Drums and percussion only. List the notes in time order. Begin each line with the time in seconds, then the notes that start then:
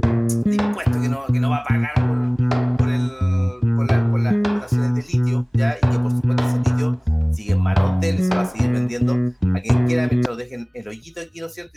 0.03 cajon bass
0.31 cajon slap
0.59 cajon slap
0.86 cajon bass
1.14 cajon slap
1.41 cajon slap
1.69 cajon slap
1.96 cajon bass
2.24 cajon slap
2.51 cajon slap
2.79 cajon bass
3.06 cajon slap
3.34 cajon slap
3.62 cajon slap
3.89 cajon bass
4.17 cajon slap
4.45 cajon slap
4.73 cajon slap
5.00 cajon slap
5.28 cajon slap
5.55 cajon slap
5.83 cajon bass
6.11 cajon slap
6.38 cajon slap
6.66 cajon bass, cajon slap
6.94 cajon slap
7.21 cajon slap
7.49 cajon slap
7.76 cajon bass
8.04 cajon slap
8.31 cajon slap
8.59 cajon bass
8.87 cajon slap
9.15 cajon slap
9.42 cajon slap
9.70 cajon bass
9.97 cajon slap